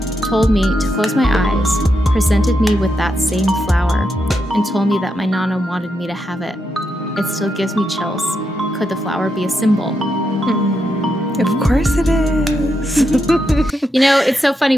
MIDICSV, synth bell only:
0, 0, Header, 1, 2, 480
1, 0, Start_track
1, 0, Key_signature, -4, "minor"
1, 0, Tempo, 408163
1, 261, Time_signature, 4, 2, 24, 8
1, 16112, End_track
2, 0, Start_track
2, 0, Title_t, "Synth bell"
2, 0, Program_c, 0, 98
2, 270, Note_on_c, 0, 87, 113
2, 717, Note_off_c, 0, 87, 0
2, 742, Note_on_c, 0, 89, 88
2, 1418, Note_off_c, 0, 89, 0
2, 1462, Note_on_c, 0, 85, 84
2, 1690, Note_off_c, 0, 85, 0
2, 1699, Note_on_c, 0, 84, 84
2, 1928, Note_off_c, 0, 84, 0
2, 1941, Note_on_c, 0, 85, 89
2, 2169, Note_off_c, 0, 85, 0
2, 2423, Note_on_c, 0, 84, 83
2, 3575, Note_off_c, 0, 84, 0
2, 4092, Note_on_c, 0, 82, 105
2, 4547, Note_off_c, 0, 82, 0
2, 4576, Note_on_c, 0, 84, 82
2, 5255, Note_off_c, 0, 84, 0
2, 5299, Note_on_c, 0, 82, 79
2, 5751, Note_off_c, 0, 82, 0
2, 5779, Note_on_c, 0, 84, 66
2, 6008, Note_off_c, 0, 84, 0
2, 6262, Note_on_c, 0, 89, 75
2, 7415, Note_off_c, 0, 89, 0
2, 7951, Note_on_c, 0, 87, 111
2, 8398, Note_off_c, 0, 87, 0
2, 8422, Note_on_c, 0, 89, 89
2, 9099, Note_off_c, 0, 89, 0
2, 9143, Note_on_c, 0, 85, 83
2, 9370, Note_off_c, 0, 85, 0
2, 9382, Note_on_c, 0, 84, 86
2, 9610, Note_off_c, 0, 84, 0
2, 9623, Note_on_c, 0, 85, 91
2, 9850, Note_off_c, 0, 85, 0
2, 10106, Note_on_c, 0, 84, 87
2, 11257, Note_off_c, 0, 84, 0
2, 11775, Note_on_c, 0, 82, 107
2, 12229, Note_off_c, 0, 82, 0
2, 12259, Note_on_c, 0, 84, 84
2, 12937, Note_off_c, 0, 84, 0
2, 12980, Note_on_c, 0, 82, 86
2, 13432, Note_off_c, 0, 82, 0
2, 13459, Note_on_c, 0, 84, 69
2, 13688, Note_off_c, 0, 84, 0
2, 13941, Note_on_c, 0, 89, 77
2, 15094, Note_off_c, 0, 89, 0
2, 15629, Note_on_c, 0, 87, 112
2, 16077, Note_off_c, 0, 87, 0
2, 16112, End_track
0, 0, End_of_file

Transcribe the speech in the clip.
told me to close my eyes, presented me with that same flower, and told me that my Nana wanted me to have it. It still gives me chills. Could the flower be a symbol? Mm, of course it is. you know, it's so funny.